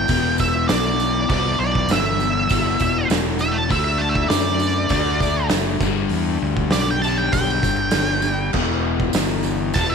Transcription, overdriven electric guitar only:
0.00 0.12 E3 medium
0.09 1.27 E2 medium
0.09 1.29 B2 medium
0.09 1.30 E3 medium
1.29 2.47 E2 medium
1.29 2.50 B2 medium
1.33 2.50 E3 loud
2.48 3.69 E2 medium
2.48 3.68 B2 medium
2.48 3.69 E3 medium
3.68 4.89 D3 medium
3.68 4.90 A3 loud
3.68 4.93 D4 medium
4.90 5.80 D3 medium
4.90 5.81 A3 medium
4.90 5.82 D4 medium
5.81 7.01 G2 medium
5.81 7.02 D3 loud
5.85 7.03 G3 loud
7.04 8.25 G2 medium
7.04 8.24 D3 medium
7.04 8.58 G3 loud
8.54 9.75 E2 medium
8.54 9.75 B2 medium
8.59 9.78 E3 medium
9.75 9.94 E2 medium
9.75 9.94 B2 medium
9.75 9.94 E3 medium

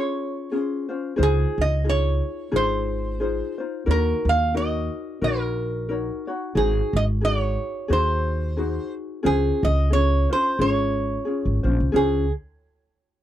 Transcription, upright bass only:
1.19 1.44 C#2 medium
1.58 2.20 C#2 medium
2.53 3.40 G#1 medium
3.87 4.12 D#2 medium
4.25 4.87 D#2 loud
5.22 6.09 A#1 medium
6.55 6.81 G#1 medium
6.93 7.56 G#1 loud
7.90 8.77 D#2 medium
9.25 9.50 C#2 medium
9.63 10.25 C#2 loud
10.59 11.15 G#1 medium
11.45 11.63 G#1 medium
11.64 11.77 A#1 medium
11.80 11.93 C2 medium
11.94 12.30 C#2 medium

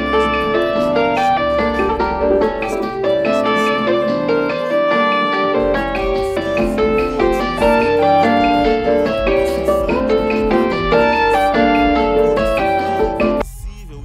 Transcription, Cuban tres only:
0.00 0.12 D5 medium
0.13 0.53 A4 medium
0.54 0.95 D5 medium
0.96 1.16 A#4 medium
1.17 1.57 D5 medium
1.58 1.99 D4 medium
2.00 2.40 G4 medium
2.41 2.62 C#4 medium
2.62 3.03 G4 medium
3.04 3.44 D5 medium
3.45 3.86 A4 medium
3.87 4.27 D5 medium
4.29 4.49 A#4 medium
4.49 4.90 D5 medium
4.91 5.31 D4 medium
5.33 5.73 G4 medium
5.74 5.94 C#4 medium
5.95 6.35 G4 medium
6.36 6.57 D5 medium
6.78 7.18 A4 medium
7.19 7.60 G4 medium
7.61 8.01 A#4 medium
8.02 8.22 D5 medium
8.23 8.63 D4 medium
8.65 9.05 A4 medium
9.06 9.26 C#5 medium
9.27 9.67 G4 medium
10.09 10.49 A4 medium
10.51 10.91 G4 medium
10.92 11.32 A#4 medium
11.33 11.53 D5 medium
11.54 11.94 D4 medium
11.95 12.36 A4 medium
12.37 12.57 C#5 medium
12.58 12.98 G4 medium

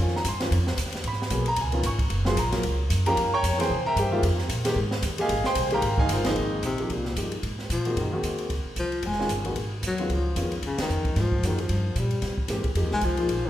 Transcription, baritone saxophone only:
6.65 6.94 C3 medium
6.92 7.18 A#2 medium
7.72 7.99 F3 medium
7.98 8.24 D#3 medium
8.79 9.07 F3 medium
9.06 9.31 G#3 medium
9.86 10.14 F#3 medium
10.13 10.38 F3 medium
10.66 10.79 C#3 medium
10.82 11.22 D#3 medium
11.20 11.48 F3 medium
11.47 11.62 D#3 medium
11.61 12.00 F3 medium
11.99 12.39 G3 medium
12.93 13.07 G#3 medium
13.05 13.48 F3 medium

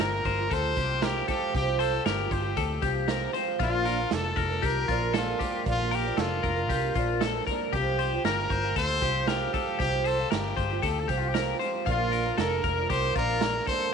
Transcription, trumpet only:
0.02 0.54 A#4 medium
0.53 1.05 C5 medium
1.03 1.28 G4 medium
1.29 1.53 G4 medium
1.56 1.81 G4 medium
1.80 2.07 A4 medium
2.06 3.09 G4 medium
3.62 4.15 F4 medium
4.14 4.67 A4 medium
4.66 5.16 A#4 medium
5.17 5.64 F4 medium
5.70 5.96 F4 medium
5.95 6.22 G4 medium
6.20 7.22 F4 medium
7.74 8.27 G4 medium
8.25 8.77 A#4 medium
8.78 9.30 C5 loud
9.29 9.79 G4 medium
9.80 10.08 G4 medium
10.06 10.32 A4 medium
10.33 11.01 G4 medium
11.00 11.11 A4 medium
11.09 11.20 G4 medium
11.18 11.30 F4 medium
11.28 11.36 G4 medium
11.90 12.41 F4 medium
12.39 12.92 A#4 medium
12.90 13.16 C5 medium
13.17 13.64 A#4 medium
13.68 13.91 C5 loud

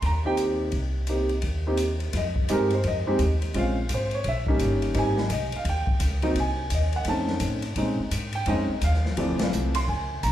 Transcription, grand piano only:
0.06 0.26 A#5 medium
0.25 0.71 A#3 medium
0.25 0.71 C4 medium
0.25 0.71 D#4 medium
0.25 0.71 G4 medium
0.25 0.34 G5 medium
1.09 1.29 A#3 medium
1.09 1.29 C4 soft
1.09 1.29 D#4 soft
1.09 1.29 G4 medium
1.67 1.78 A#3 medium
1.67 1.78 C4 medium
1.67 1.78 D#4 medium
1.67 1.78 G4 medium
2.17 2.48 D#5 medium
2.50 2.69 G#3 medium
2.50 2.69 C4 medium
2.50 2.70 D#4 medium
2.50 2.70 G4 medium
2.50 2.72 A#4 medium
2.74 2.85 C5 medium
2.88 3.19 D#5 medium
3.07 3.19 G#3 medium
3.07 3.19 C4 medium
3.07 3.19 D#4 medium
3.07 3.19 G4 medium
3.54 3.75 G#3 medium
3.54 3.75 C4 medium
3.54 3.75 C#4 medium
3.54 3.75 F4 medium
3.58 3.89 F5 medium
3.94 4.14 C5 medium
4.14 4.26 C#5 medium
4.28 4.60 E5 medium
4.48 4.93 G3 medium
4.48 4.93 A#3 medium
4.48 4.93 C#4 medium
4.48 4.93 D#4 medium
4.94 5.15 G3 medium
4.94 5.15 A#3 medium
4.94 5.15 C4 medium
4.94 5.15 D#4 medium
4.94 5.30 G#5 medium
5.32 5.53 D#5 medium
5.56 5.67 F5 medium
5.69 6.00 G5 medium
6.23 6.35 F#3 medium
6.23 6.35 A#3 medium
6.23 6.35 C4 medium
6.23 6.35 D#4 medium
6.40 6.71 G#5 medium
6.75 6.95 D#5 medium
6.96 7.07 F#5 medium
7.07 7.60 A3 medium
7.07 7.60 C4 soft
7.07 7.60 C#4 medium
7.07 7.60 D#4 medium
7.07 7.41 A5 medium
7.77 7.97 G#3 medium
7.77 7.97 C4 soft
7.77 7.97 C#4 soft
7.77 7.97 D#4 medium
8.35 8.47 G5 medium
8.47 8.67 G#3 medium
8.47 8.67 C4 medium
8.47 8.67 C#4 medium
8.47 8.68 D#4 medium
8.47 8.81 D#5 medium
8.84 9.16 F5 medium
9.17 9.71 E3 medium
9.17 9.71 F3 medium
9.17 9.71 A3 medium
9.17 9.70 C4 medium
9.17 9.41 D5 medium
9.42 9.86 F5 medium
9.75 9.88 C6 medium
9.89 10.21 G#5 medium
10.23 10.32 A#5 medium

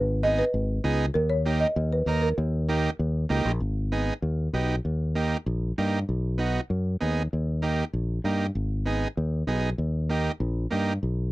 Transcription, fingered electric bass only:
0.00 0.41 G#1 loud
0.54 0.78 G#1 medium
0.84 1.09 C#2 medium
1.15 1.64 D#2 loud
1.76 2.01 D#2 loud
2.06 2.31 D#2 medium
2.38 2.87 D#2 loud
2.99 3.24 D#2 medium
3.30 3.44 C#2 medium
3.45 3.59 A#1 medium
3.60 4.10 G#1 medium
4.22 4.47 D#2 medium
4.53 4.78 B1 medium
4.85 5.34 D#2 medium
5.46 5.71 A#1 medium
5.78 6.03 G2 medium
6.09 6.58 B1 medium
6.70 6.95 F#2 medium
7.02 7.26 D#2 medium
7.33 7.82 D#2 medium
7.93 8.18 A#1 medium
8.24 8.49 G2 medium
8.55 9.05 G#1 medium
9.17 9.42 D#2 medium
9.47 9.72 B1 medium
9.78 10.28 D#2 medium
10.40 10.65 A#1 medium
10.72 10.97 G2 medium
11.03 11.31 B1 medium

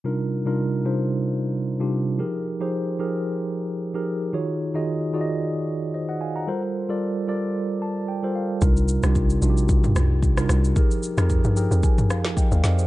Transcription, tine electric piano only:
0.04 0.37 C3 medium
0.04 0.37 G3 medium
0.04 0.37 D4 medium
0.04 0.38 D#4 medium
0.04 0.38 F4 medium
0.04 0.38 A#4 medium
0.45 0.77 C3 medium
0.45 0.78 G3 medium
0.45 0.78 D4 medium
0.45 0.78 D#4 medium
0.45 0.78 F4 medium
0.45 0.78 A#4 medium
0.84 1.60 C3 medium
0.84 1.60 G3 medium
0.84 1.61 D4 medium
0.84 1.61 D#4 medium
0.84 1.61 F4 medium
0.84 1.61 C5 medium
1.80 2.11 C3 medium
1.80 2.12 G3 medium
1.80 2.12 D4 medium
1.80 2.12 D#4 medium
1.80 2.12 F4 medium
1.80 2.12 G4 medium
2.18 2.51 F3 medium
2.18 2.52 D#4 medium
2.18 2.52 G4 medium
2.18 2.52 G#4 medium
2.18 2.52 A#4 medium
2.60 2.92 F3 medium
2.60 2.92 D#4 medium
2.60 2.92 G4 medium
2.60 2.93 G#4 medium
2.60 2.93 C5 loud
2.99 3.75 F3 medium
2.99 3.75 D#4 medium
2.99 3.75 G4 medium
2.99 3.75 G#4 medium
2.99 3.75 A#4 medium
3.94 4.26 F3 medium
3.94 4.26 D#4 medium
3.94 4.26 G4 medium
3.94 4.26 G#4 medium
3.94 4.27 A#4 medium
4.33 4.66 D#3 medium
4.33 4.66 D#4 medium
4.33 4.66 F4 medium
4.33 4.66 F#4 medium
4.33 4.66 G#4 medium
4.33 4.67 C#5 medium
4.74 5.06 D#3 medium
4.74 5.06 D#4 medium
4.74 5.06 F4 medium
4.74 5.07 F#4 medium
4.74 5.07 G#4 medium
4.74 5.07 D#5 loud
5.13 5.89 D#3 medium
5.13 5.89 D#4 medium
5.13 5.89 F4 medium
5.13 5.89 F#4 medium
5.13 5.89 G#4 medium
5.13 5.21 D5 medium
5.21 5.93 D#5 medium
5.94 6.08 C5 medium
5.94 6.08 D#5 medium
6.09 6.21 D#5 medium
6.09 6.20 F#5 medium
6.21 6.35 F5 medium
6.21 6.35 G#5 medium
6.36 6.61 F#5 medium
6.36 6.61 A#5 medium
6.47 6.80 G3 medium
6.47 6.80 F4 medium
6.47 6.80 A4 medium
6.47 6.81 A#4 medium
6.47 6.81 C5 medium
6.89 7.21 G3 medium
6.89 7.21 F4 medium
6.89 7.21 A4 medium
6.89 7.21 A#4 medium
6.89 7.21 D5 loud
7.27 8.03 G3 medium
7.27 8.03 F4 medium
7.27 8.04 A4 medium
7.27 8.04 A#4 medium
7.27 8.04 D5 medium
7.82 8.07 A5 medium
8.08 8.33 G5 medium
8.22 8.54 G3 medium
8.22 8.55 F4 medium
8.22 8.55 A4 medium
8.22 8.55 A#4 medium
8.22 8.55 C5 medium
8.35 8.60 F5 medium
8.61 8.94 C3 medium
8.61 8.95 G3 medium
8.61 8.95 D4 medium
8.61 8.95 D#4 medium
8.61 8.95 F4 medium
8.61 8.95 A#4 medium
9.03 9.35 C3 medium
9.03 9.35 G3 medium
9.03 9.35 D4 medium
9.03 9.35 D#4 medium
9.03 9.35 F4 medium
9.03 9.36 G4 loud
9.42 10.17 C3 medium
9.42 10.18 G3 medium
9.42 10.18 D4 medium
9.42 10.18 D#4 medium
9.42 10.18 F4 medium
9.42 9.50 F#4 medium
9.50 10.21 G4 medium
10.37 10.69 C3 medium
10.37 10.69 G3 medium
10.37 10.69 D4 medium
10.37 10.69 D#4 medium
10.37 10.69 F4 medium
10.37 10.69 A#4 medium
10.76 11.09 F3 medium
10.76 11.09 D#4 medium
10.76 11.09 G4 medium
10.76 11.09 G#4 medium
10.76 11.09 A#4 medium
11.17 11.49 F3 medium
11.17 11.49 D#4 medium
11.17 11.49 G4 medium
11.17 11.50 G#4 medium
11.17 11.50 A#4 loud
11.56 12.32 F3 medium
11.56 12.32 D#4 medium
11.56 12.32 G4 medium
11.56 12.32 G#4 medium
11.56 12.33 A#4 medium
11.56 11.82 G5 medium
11.84 12.08 G#5 medium
12.10 12.35 F5 medium
12.37 12.51 D#5 medium
12.37 12.62 G5 medium
12.52 12.63 D5 medium
12.52 12.63 F5 medium
12.64 12.78 C5 medium
12.64 12.78 D#5 medium
12.64 12.86 F5 medium
12.79 12.86 G#4 medium
12.79 12.86 C5 medium

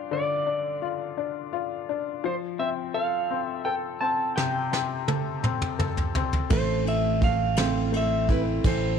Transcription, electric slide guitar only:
0.13 0.88 D5 medium
2.26 2.35 C5 medium
2.59 2.69 E5 medium
2.94 3.45 F5 medium
3.45 3.65 E5 medium
3.65 3.75 G5 loud
4.01 4.35 A5 loud
4.36 5.12 G5 medium
6.53 6.85 C5 medium
6.88 7.21 E5 medium
7.24 7.90 F5 loud
7.97 8.32 E5 loud
8.32 8.41 B4 medium
8.67 8.98 C5 medium

